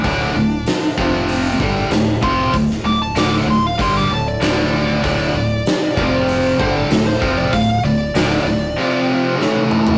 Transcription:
Already playing: lead electric guitar D4
0.04 fretless electric bass D1, steel-string acoustic guitar D2 A2 D3, kick, open hi-hat
0.35 fretless electric bass D1, steel-string acoustic guitar D2 A2
0.66 steel-string acoustic guitar D2 A2, snare, open hi-hat
0.97 fretless electric bass F1, steel-string acoustic guitar F2 C3 F3, kick
1.28 steel-string acoustic guitar F2 C3, open hi-hat
1.60 fretless electric bass G1, steel-string acoustic guitar D2 A2 D3, overdriven electric guitar G2 G3, kick
1.90 fretless electric bass D1, steel-string acoustic guitar D2 A2 D3, snare, open hi-hat
2.21 fretless electric bass F1, steel-string acoustic guitar D2 A2, overdriven electric guitar F2 C3 F3, lead electric guitar C6, kick
2.53 fretless electric bass D1, steel-string acoustic guitar D2 A2, kick, open hi-hat
2.71 snare
2.83 fretless electric bass D1, steel-string acoustic guitar D2 A2, lead electric guitar D6
3.02 lead electric guitar A5
3.14 fretless electric bass D1, steel-string acoustic guitar D2 A2 D3, snare, open hi-hat
3.18 lead electric guitar D6
3.46 fretless electric bass D1, steel-string acoustic guitar D2 A2
3.50 lead electric guitar C6
3.67 lead electric guitar F5
3.78 fretless electric bass G1, steel-string acoustic guitar D2 A2, overdriven electric guitar G2 D3 G3, lead electric guitar C6, kick, open hi-hat
3.97 lead electric guitar D6
4.09 fretless electric bass D1, steel-string acoustic guitar D2 A2 D3
4.13 lead electric guitar A5
4.28 lead electric guitar D5
4.40 fretless electric bass D1, steel-string acoustic guitar D2 A2, overdriven electric guitar D3, lead electric guitar D5, snare, open hi-hat
4.74 steel-string acoustic guitar D2 A2
5.04 fretless electric bass D1, steel-string acoustic guitar D2 A2 D3, kick, open hi-hat
5.34 fretless electric bass D1, steel-string acoustic guitar D2 A2
5.66 steel-string acoustic guitar D2 A2, snare, open hi-hat
5.97 fretless electric bass F1, steel-string acoustic guitar F2 C3 F3, kick
6.28 steel-string acoustic guitar F2 C3, open hi-hat
6.59 fretless electric bass G1, steel-string acoustic guitar D2 A2 D3, overdriven electric guitar G2 G3, lead electric guitar C5, kick
6.76 lead electric guitar A4
6.89 fretless electric bass D1, steel-string acoustic guitar D2 A2 D3, snare, open hi-hat
7.06 lead electric guitar C5
7.21 fretless electric bass F1, steel-string acoustic guitar D2 A2, overdriven electric guitar F2 C3 F3, kick
7.38 lead electric guitar D5
7.52 fretless electric bass D1, steel-string acoustic guitar D2 A2, lead electric guitar F5, kick, open hi-hat
7.83 fretless electric bass D1, steel-string acoustic guitar D2 A2, lead electric guitar D5
8.14 fretless electric bass D1, steel-string acoustic guitar D2 A2 D3, snare, open hi-hat
8.45 fretless electric bass D1, steel-string acoustic guitar D2 A2
8.77 steel-string acoustic guitar F2 C3 F3
9.09 steel-string acoustic guitar F2 C3 F3
9.40 steel-string acoustic guitar A2 E3 A3, snare
9.56 high tom
9.71 steel-string acoustic guitar A2 E3, mid tom
9.87 floor tom

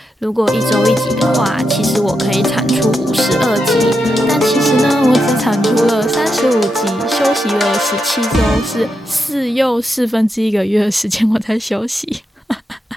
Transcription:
0.48 supersaw synth C3 C4 D#4 D5, analog synth pad C3 D#3 G3 G4 D5, synth arpeggio sound C5, digital synth lead C5, violin section C6, kick, closed hi-hat, shaker
0.61 analog synth bass C2, synth arpeggio sound C4, shaker
0.72 analog synth bass C2, synth arpeggio sound C4, open hi-hat
0.85 analog synth bass C2, synth arpeggio sound C5, closed hi-hat, shaker
0.97 synth arpeggio sound C4, kick, closed hi-hat, shaker
1.10 analog synth bass C2, synth arpeggio sound C4, high conga, shaker
1.21 analog synth bass C2, supersaw synth C3 C4 D#4 F5, synth arpeggio sound C4, open hi-hat
1.34 analog synth bass C2, synth arpeggio sound D#5, closed hi-hat, shaker
1.46 synth arpeggio sound C4, kick, closed hi-hat, shaker
1.59 analog synth bass A#1, synth arpeggio sound C4, closed hi-hat, shaker
1.70 analog synth bass A#1, synth arpeggio sound D5, open hi-hat
1.83 analog synth bass A#1, closed hi-hat, high conga, shaker
1.95 kick, closed hi-hat, shaker
2.08 analog synth bass C2, low conga, shaker
2.20 analog synth bass C2, open hi-hat
2.33 analog synth bass C2, closed hi-hat, shaker
2.44 supersaw synth C3 C4 D#4 D5, analog synth pad C4, synth arpeggio sound G4, kick, closed hi-hat, shaker
2.57 analog synth bass C2, synth arpeggio sound C4, shaker
2.69 analog synth bass D2, synth arpeggio sound C4, open hi-hat
2.82 analog synth bass C2, synth arpeggio sound G4, closed hi-hat, shaker
2.94 synth arpeggio sound C4, kick, closed hi-hat, shaker
3.07 analog synth bass C2, synth arpeggio sound C4, shaker
3.18 analog synth bass C2, supersaw synth C3 C4 D#4 F5, synth arpeggio sound C4, digital synth lead C5, violin section C6, kick, open hi-hat
3.31 analog synth bass C2, synth arpeggio sound A#4, closed hi-hat, low conga, shaker
3.43 synth arpeggio sound C4, kick, closed hi-hat, shaker
3.56 analog synth bass C2, synth arpeggio sound C4, closed hi-hat, shaker
3.67 analog synth bass C2, synth arpeggio sound A4, digital synth lead A#4, violin section A#5, open hi-hat
3.80 analog synth bass C2, closed hi-hat, high conga, shaker
3.92 kick, closed hi-hat, shaker
4.05 analog synth bass C2, high conga, shaker
4.17 analog synth bass C2, open hi-hat
4.29 analog synth bass C2, closed hi-hat, shaker
4.41 analog synth pad A2 D3 F3 D4 F4, supersaw synth D3 A3 F4 D5, synth arpeggio sound A4, digital synth lead A4, violin section A5, kick, closed hi-hat, shaker
4.54 analog synth bass D2, synth arpeggio sound D4, shaker
4.66 analog synth bass D2, synth arpeggio sound D4, open hi-hat
4.79 analog synth bass D2, synth arpeggio sound A4, closed hi-hat, shaker
4.90 synth arpeggio sound D4, kick, closed hi-hat, shaker
5.03 analog synth bass D2, synth arpeggio sound D4, high conga, shaker
5.15 analog synth bass D2, supersaw synth D3 A3 F4 G5, synth arpeggio sound D4, open hi-hat
5.28 analog synth bass D2, synth arpeggio sound C5, closed hi-hat, shaker
5.39 synth arpeggio sound D4, kick, closed hi-hat, shaker
5.52 analog synth bass C2, synth arpeggio sound D4, closed hi-hat, shaker
5.64 analog synth bass C2, synth arpeggio sound A4, open hi-hat
5.76 analog synth bass C2, closed hi-hat, high conga, shaker
5.89 kick, closed hi-hat, shaker
6.01 analog synth bass D2, low conga, shaker
6.13 analog synth bass D2, open hi-hat
6.26 analog synth bass D2, closed hi-hat, shaker
6.38 analog synth pad A#2 F3 D4 F4, supersaw synth D3 A#3 F4 D5, synth arpeggio sound A#4, kick, closed hi-hat, shaker
6.51 analog synth bass D2, synth arpeggio sound A#3, shaker
6.62 analog synth bass D2, synth arpeggio sound A#3, kick, open hi-hat
6.75 analog synth bass D2, synth arpeggio sound A4, closed hi-hat, shaker
6.87 synth arpeggio sound A#3, kick, closed hi-hat, shaker
7.00 analog synth bass D2, synth arpeggio sound A#3, high conga, shaker
7.12 analog synth bass D2, supersaw synth D3 A#3 F4 G5, synth arpeggio sound A#3, digital synth lead D4, violin section D5, kick, open hi-hat
7.24 analog synth bass D2, synth arpeggio sound G4, closed hi-hat, low conga, shaker
7.36 synth arpeggio sound A#3, kick, closed hi-hat, shaker
7.49 analog synth bass D2, synth arpeggio sound A#3, kick, closed hi-hat, shaker
7.61 analog synth bass D2, supersaw synth D3 A#3 F4 F5, synth arpeggio sound D4, digital synth lead D4, violin section D5, kick, open hi-hat
7.74 analog synth bass D2, supersaw synth D3 A#3 F4 C5, kick, closed hi-hat, high conga, shaker
7.85 kick, closed hi-hat, shaker
7.98 analog synth bass D2, kick, closed hi-hat, high conga, shaker
8.10 analog synth bass D2, kick, open hi-hat
8.23 analog synth bass D2, kick, closed hi-hat, shaker
8.35 analog synth bass C2, analog synth pad C3 D#3 G3 D4 G4, supersaw synth C4 D#4 D5, synth arpeggio sound D#4, digital synth lead D#4, violin section D#5, kick, crash

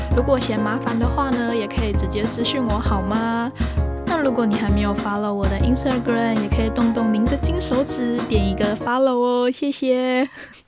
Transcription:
Already playing: upright piano D#5 G#5
0.11 upright piano A#1 A#2 C#4 F4 A#4 C5, kick, closed hi-hat
0.17 upright piano C#5
0.40 snare, closed hi-hat
0.56 upright piano C#4 F4 A#4 C5, closed hi-hat
0.87 snare, closed hi-hat
1.02 upright piano C#4 F4 A#4 C#5, kick, closed hi-hat
1.32 snare, closed hi-hat
1.48 upright piano C#4 F4 A#4 C5, closed hi-hat
1.77 kick, snare, closed hi-hat
1.94 upright piano G#1 G#2 C4 D#4 G#4 C5, kick, closed hi-hat
2.23 snare, closed hi-hat
2.40 upright piano C4 D#4 G#4 A#4, closed hi-hat
2.46 upright piano C5
2.69 kick, snare, closed hi-hat
2.85 upright piano C4 D#4 G#4 C5, kick, closed hi-hat
3.14 upright piano A#4, snare, closed hi-hat
3.31 upright piano C5, closed hi-hat
3.60 upright piano D#5, kick, snare, closed hi-hat
3.77 upright piano C#2 C#3 C#4 F4 G#4 C#5, kick, closed hi-hat
4.07 snare, closed hi-hat
4.22 upright piano C#4 D#4 G#4 A#4, closed hi-hat
4.28 upright piano F4
4.53 snare, closed hi-hat
4.68 upright piano C#4 F4 G#4 D#5, kick, closed hi-hat
4.98 snare, closed hi-hat
5.14 upright piano F5, closed hi-hat
5.43 upright piano G#5, kick, snare, closed hi-hat
5.60 upright piano C#2 C#3 C#4 F4 A#4 C#5, kick, closed hi-hat
5.90 snare, closed hi-hat
6.06 upright piano C#4 F4 A#4 C5, closed hi-hat
6.12 upright piano C#5
6.36 snare, closed hi-hat
6.52 upright piano C#4 F4 A#4 C#5, kick, closed hi-hat
6.80 upright piano A#5, snare, closed hi-hat
6.89 upright piano G#5
6.97 upright piano C#4 F4 A#4 C5 F5, closed hi-hat
7.26 upright piano F5, kick, snare, closed hi-hat
7.43 upright piano D#2 D#3 D#4 F#4 A#4 D#5, kick, closed hi-hat
7.72 snare, closed hi-hat
7.89 upright piano D#4 F#4 A#4 D#5, closed hi-hat
8.18 snare, closed hi-hat
8.34 upright piano D#4 F4 A#4 F5, kick, closed hi-hat
8.40 upright piano F#4
8.63 snare, closed hi-hat
8.80 upright piano D#4 F4 A#4 C#5, closed hi-hat

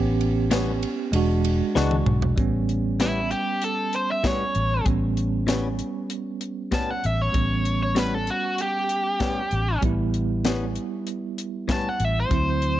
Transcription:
Already playing: fingered electric bass A1, tine electric piano B3 C#4 G4
0.21 ride
0.51 clean electric guitar A2 G3 B3 C#4, snare, ride
0.83 ride
1.12 fingered electric bass E1, tine electric piano G#3 D4 F#4, ride
1.45 ride
1.75 fingered electric bass C#2, clean electric guitar E3 G#3 D4 F#4, snare
1.91 high tom
2.06 fingered electric bass B1, mid tom
2.22 floor tom
2.36 fingered electric bass A1, tine electric piano G3 B3 C#4, kick, closed hi-hat
2.69 closed hi-hat
3.00 clean electric guitar A2 G3 B3 C#4, lead electric guitar E4, snare, closed hi-hat
3.31 lead electric guitar G4, closed hi-hat
3.62 lead electric guitar A4, closed hi-hat
3.93 lead electric guitar C5, closed hi-hat
4.11 lead electric guitar E5
4.24 clean electric guitar A2 G3 B3 C#4, lead electric guitar C#5, kick, snare, closed hi-hat
4.55 fingered electric bass A1, closed hi-hat
4.84 fingered electric bass A1, tine electric piano G3 B3 C#4, kick, closed hi-hat
5.17 closed hi-hat
5.47 clean electric guitar A2 G3 B3 C#4, snare, closed hi-hat
5.79 closed hi-hat
6.10 closed hi-hat
6.41 closed hi-hat
6.72 clean electric guitar A2 G3 B3 C#4, lead electric guitar A5, kick, snare, closed hi-hat
6.90 lead electric guitar F#5
7.04 fingered electric bass A1, lead electric guitar E5, closed hi-hat
7.21 lead electric guitar C#5
7.32 fingered electric bass A1, tine electric piano G3 B3 C#4, kick, closed hi-hat
7.65 closed hi-hat
7.83 lead electric guitar C#5
7.95 clean electric guitar A2 G3 B3 C#4, lead electric guitar B4, snare, closed hi-hat
8.14 lead electric guitar A4
8.27 lead electric guitar F#4, closed hi-hat
8.58 lead electric guitar G4, closed hi-hat
8.89 closed hi-hat
9.20 clean electric guitar A2 G3 B3 C#4, kick, snare, closed hi-hat
9.51 fingered electric bass A1, closed hi-hat
9.81 fingered electric bass A1, tine electric piano G3 B3, kick, closed hi-hat
9.85 tine electric piano E4
10.14 closed hi-hat
10.45 clean electric guitar A2 G3 B3 C#4, snare, closed hi-hat
10.75 closed hi-hat
11.07 closed hi-hat
11.38 closed hi-hat
11.68 clean electric guitar A2 G3 B3 C#4, kick, snare, closed hi-hat
11.72 lead electric guitar A5
11.89 lead electric guitar F#5
12.00 fingered electric bass A1, closed hi-hat
12.05 lead electric guitar E5
12.20 lead electric guitar C5
12.29 fingered electric bass D2, tine electric piano F#3 C4 E4, kick, closed hi-hat
12.62 closed hi-hat

